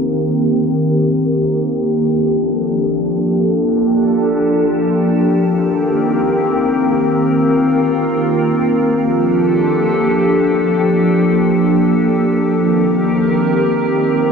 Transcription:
0.00 1.79 D#3 medium
0.00 5.37 A#3 medium
0.00 1.79 C4 medium
0.00 5.37 G4 medium
0.00 1.79 A#4 medium
1.82 5.37 F3 medium
1.82 5.37 D4 medium
1.82 5.37 A4 medium
5.40 8.95 D#3 medium
5.40 14.32 A#3 medium
5.40 8.95 C4 medium
5.40 7.18 G4 medium
5.40 8.95 A#4 medium
7.20 8.97 F4 medium
8.99 12.53 F3 medium
8.99 12.53 D4 medium
8.99 12.53 G4 medium
8.99 12.53 A4 medium
12.57 14.32 D#3 medium
12.57 14.32 C4 medium
12.57 14.32 G4 medium
12.57 14.32 A#4 medium

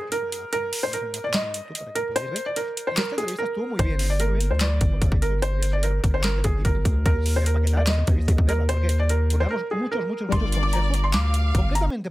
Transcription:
0.12 0.50 A#4 medium
0.12 closed hi-hat medium
0.32 closed hi-hat medium
0.53 0.81 A#4 loud
0.53 closed hi-hat medium
0.73 open hi-hat medium
0.83 0.91 C5 medium
0.93 1.22 A#4 medium
0.93 closed hi-hat medium
1.14 closed hi-hat medium
1.24 1.32 D5 medium
1.33 1.92 D#5 medium
1.33 snare loud
1.33 clap medium
1.33 closed hi-hat medium
1.54 closed hi-hat medium
1.75 closed hi-hat medium
1.95 2.11 A#4 medium
1.95 closed hi-hat medium
2.16 2.45 C5 loud
2.16 closed hi-hat medium
2.36 closed hi-hat medium
2.46 2.54 D5 medium
2.56 2.85 A#4 medium
2.56 closed hi-hat medium
2.77 closed hi-hat medium
2.87 2.95 C5 medium
2.97 3.13 A#4 medium
2.97 snare loud
2.97 clap medium
2.97 closed hi-hat medium
3.18 3.33 G#4 medium
3.18 closed hi-hat soft
3.28 closed hi-hat medium
3.38 3.77 A#4 medium
3.79 4.52 G1 loud
3.79 4.08 C5 loud
3.79 kick loud
3.79 closed hi-hat medium
3.99 open hi-hat medium
4.10 4.18 D5 medium
4.20 4.49 A#4 medium
4.20 closed hi-hat medium
4.41 closed hi-hat medium
4.51 4.80 D2 loud
4.51 4.58 C5 medium
4.60 5.18 D5 medium
4.60 snare loud
4.60 clap medium
4.60 closed hi-hat medium
4.81 5.01 G1 loud
4.81 kick medium
4.81 closed hi-hat medium
5.02 5.11 G1 loud
5.02 kick medium
5.02 closed hi-hat medium
5.12 6.00 G1 loud
5.12 kick medium
5.22 5.37 A#4 medium
5.22 closed hi-hat medium
5.42 5.71 C5 loud
5.42 closed hi-hat medium
5.63 closed hi-hat medium
5.73 5.81 D5 medium
5.83 6.12 A#4 medium
5.83 closed hi-hat medium
6.04 6.43 G1 loud
6.04 kick medium
6.04 closed hi-hat medium
6.14 6.22 C5 medium
6.23 6.40 A#4 loud
6.23 snare loud
6.23 clap medium
6.23 closed hi-hat medium
6.44 6.64 G1 loud
6.44 6.60 G#4 medium
6.44 kick medium
6.44 closed hi-hat medium
6.65 6.84 G1 loud
6.65 7.03 A#4 medium
6.65 kick medium
6.65 closed hi-hat medium
6.85 7.05 D2 loud
6.85 kick medium
6.85 closed hi-hat medium
7.06 8.04 D#2 loud
7.06 7.34 A#4 loud
7.06 kick loud
7.06 closed hi-hat medium
7.26 open hi-hat medium
7.36 7.44 C5 medium
7.46 7.75 A#4 medium
7.46 closed hi-hat medium
7.67 closed hi-hat medium
7.77 7.85 D5 medium
7.87 8.45 D#5 medium
7.87 snare loud
7.87 clap medium
7.87 closed hi-hat medium
8.07 8.27 D#2 loud
8.07 kick medium
8.07 closed hi-hat medium
8.28 8.38 D#2 loud
8.28 kick medium
8.28 closed hi-hat medium
8.38 9.47 D#2 loud
8.38 kick medium
8.49 8.64 A#4 medium
8.49 closed hi-hat medium
8.69 8.98 C5 loud
8.69 closed hi-hat medium
8.89 closed hi-hat medium
9.00 9.07 D5 medium
9.09 9.39 A#4 medium
9.09 closed hi-hat medium
9.30 closed hi-hat medium
9.40 9.48 C5 medium
9.50 9.66 A#4 medium
9.71 9.87 G#4 medium
9.91 10.30 A#4 medium
10.29 11.15 G1 loud
10.29 11.90 G3 medium
10.29 11.90 D4 medium
10.29 11.10 D5 loud
10.29 10.61 C6 loud
10.29 kick loud
10.29 closed hi-hat medium
10.33 11.90 F4 medium
10.33 11.90 A#4 medium
10.52 closed hi-hat medium
10.63 10.71 D6 medium
10.73 11.02 A#5 medium
10.73 closed hi-hat medium
10.94 closed hi-hat medium
11.04 11.11 C6 medium
11.13 11.53 D2 loud
11.13 11.90 F5 medium
11.13 11.71 D6 medium
11.13 snare loud
11.13 clap medium
11.13 closed hi-hat medium
11.34 closed hi-hat medium
11.55 11.90 G1 loud
11.55 kick medium
11.55 closed hi-hat medium
11.75 11.90 A#5 medium
11.75 closed hi-hat medium

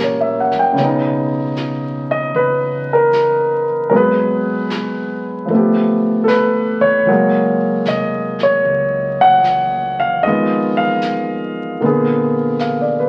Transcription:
0.00 0.48 A#1 medium
0.00 0.74 E3 soft
0.00 0.76 G3 soft
0.00 0.77 A#3 soft
0.00 0.75 C#4 soft
0.00 0.80 F#4 soft
0.00 0.80 G4 soft
0.00 0.80 A#4 soft
0.00 0.04 C#5 medium
0.00 0.39 C#5 soft
0.20 0.54 E5 soft
0.40 0.63 F#5 soft
0.52 0.76 F#2 medium
0.52 snare soft
0.59 0.86 G5 soft
0.72 2.30 B1 medium
0.72 3.90 C#3 soft
0.77 3.92 B3 soft
0.77 3.92 C#4 soft
0.77 brush sweep soft
0.77 snare soft
0.84 3.95 D#4 soft
1.56 snare soft
1.56 hi-hat pedal soft
2.11 2.34 D#5 medium
2.34 3.88 F#1 medium
2.34 2.91 B4 medium
2.34 brush sweep soft
2.93 3.66 A#4 medium
3.13 snare soft
3.13 hi-hat pedal soft
3.90 5.45 G#1 medium
3.90 5.49 F#3 soft
3.90 5.50 G#3 soft
3.90 5.50 B3 soft
3.90 3.93 A#4 soft
3.90 brush sweep soft
3.96 5.52 G#4 soft
3.96 6.22 B4 medium
4.70 snare soft
4.70 hi-hat pedal soft
5.45 6.78 G1 medium
5.45 7.06 F3 soft
5.45 brush sweep soft
5.50 7.08 A3 soft
5.50 7.10 B3 soft
5.56 7.11 G4 soft
6.24 6.29 A4 medium
6.24 6.84 B4 medium
6.28 snare soft
6.28 hi-hat pedal soft
6.81 7.05 G1 medium
6.81 7.57 C#5 medium
7.05 7.82 F#1 medium
7.05 10.23 F#3 soft
7.05 10.24 G#3 soft
7.05 10.24 A#3 soft
7.05 10.24 F#4 soft
7.05 brush sweep soft
7.85 8.61 F1 medium
7.85 8.38 D#5 medium
7.85 snare soft
7.85 hi-hat pedal soft
8.39 snare soft
8.43 9.17 C#5 medium
8.65 10.19 C#2 medium
8.65 brush sweep soft
9.21 9.95 F#5 medium
9.44 snare soft
9.44 hi-hat pedal soft
10.00 10.25 F5 medium
10.23 11.77 F2 medium
10.23 11.81 D#3 soft
10.23 11.82 G#3 soft
10.23 10.73 D#5 medium
10.23 brush sweep soft
10.27 11.82 B3 soft
10.27 11.83 F4 soft
10.77 12.59 F5 medium
11.02 snare soft
11.02 hi-hat pedal soft
11.80 13.08 A#1 medium
11.80 13.08 D3 soft
11.80 13.08 A#3 soft
11.80 13.08 B3 soft
11.80 brush sweep soft
11.85 13.08 G#4 soft
12.59 12.97 F5 soft
12.59 snare soft
12.59 hi-hat pedal soft
12.82 13.08 D5 soft
13.00 13.08 B4 soft

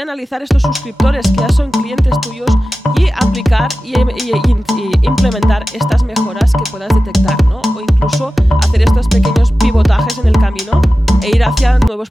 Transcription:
0.51 kick loud
0.64 0.69 D3 medium
0.64 low woodblock soft
0.75 open hi-hat medium
1.00 1.06 A3 medium
1.00 kick loud
1.00 low woodblock soft
1.24 kick medium
1.24 open hi-hat medium
1.24 low conga medium
1.38 1.43 D3 medium
1.38 open hi-hat soft
1.38 low woodblock soft
1.49 kick loud
1.74 1.80 A3 medium
1.74 open hi-hat medium
1.74 low woodblock soft
1.98 kick loud
2.12 2.17 D3 medium
2.12 low woodblock soft
2.23 open hi-hat medium
2.47 2.53 A3 medium
2.47 kick loud
2.47 low woodblock soft
2.72 open hi-hat medium
2.86 2.90 D3 medium
2.86 low woodblock soft
2.97 kick loud
3.21 3.27 A3 medium
3.21 kick medium
3.21 open hi-hat medium
3.21 low conga medium
3.21 low woodblock soft
3.35 open hi-hat soft
3.46 kick loud
3.59 3.64 D3 medium
3.59 low woodblock soft
3.70 open hi-hat medium
3.95 4.01 A3 medium
3.95 kick loud
3.95 low woodblock soft
4.20 open hi-hat medium
4.33 4.38 D3 medium
4.33 low woodblock soft
4.44 kick loud
4.69 4.75 A3 medium
4.69 open hi-hat medium
4.69 low woodblock soft
4.93 kick loud
5.07 5.12 D3 medium
5.07 low woodblock soft
5.18 kick medium
5.18 open hi-hat medium
5.18 low conga medium
5.32 open hi-hat soft
5.43 5.49 A3 medium
5.43 kick loud
5.43 low woodblock soft
5.67 open hi-hat medium
5.81 5.86 D3 medium
5.81 low woodblock soft
5.92 kick loud
6.16 6.22 A3 medium
6.16 open hi-hat medium
6.16 low woodblock soft
6.41 kick loud
6.55 6.59 D3 medium
6.55 low woodblock soft
6.65 open hi-hat medium
6.90 6.96 A3 medium
6.90 kick loud
6.90 low woodblock soft
7.15 kick medium
7.15 open hi-hat medium
7.15 low conga medium
7.28 7.33 D3 medium
7.28 open hi-hat soft
7.28 low woodblock soft
7.39 kick loud
7.64 7.70 A3 medium
7.64 open hi-hat medium
7.64 low woodblock soft
7.88 kick loud
8.02 8.05 D3 medium
8.02 low woodblock soft
8.13 8.17 D3 medium
8.13 open hi-hat medium
8.38 8.72 D2 medium
8.38 kick loud
8.51 8.56 D3 medium
8.51 low woodblock soft
8.62 open hi-hat medium
8.76 8.95 D2 medium
8.87 8.93 A3 medium
8.87 kick loud
8.87 low woodblock soft
9.00 9.09 A1 medium
9.11 9.22 C2 medium
9.11 kick medium
9.11 open hi-hat medium
9.11 low conga medium
9.25 9.30 D3 medium
9.25 open hi-hat soft
9.25 low woodblock soft
9.36 kick loud
9.50 9.69 A1 medium
9.61 9.67 A3 medium
9.61 open hi-hat medium
9.61 low woodblock soft
9.74 9.83 D2 medium
9.85 kick loud
9.99 10.04 D3 medium
9.99 low woodblock soft
10.10 open hi-hat medium
10.23 10.32 D2 medium
10.34 10.40 A3 medium
10.34 kick loud
10.34 low woodblock soft
10.59 open hi-hat medium
10.73 10.92 D2 medium
10.73 10.77 D3 medium
10.73 low woodblock soft
10.84 kick loud
10.97 11.06 A1 medium
11.08 11.19 C2 medium
11.08 11.14 A3 medium
11.08 kick medium
11.08 open hi-hat medium
11.08 low conga medium
11.08 low woodblock soft
11.22 open hi-hat soft
11.33 kick loud
11.46 11.51 D3 medium
11.46 low woodblock soft
11.57 11.88 A1 medium
11.57 open hi-hat medium
11.82 11.88 A3 medium
11.82 kick loud
11.82 low woodblock soft

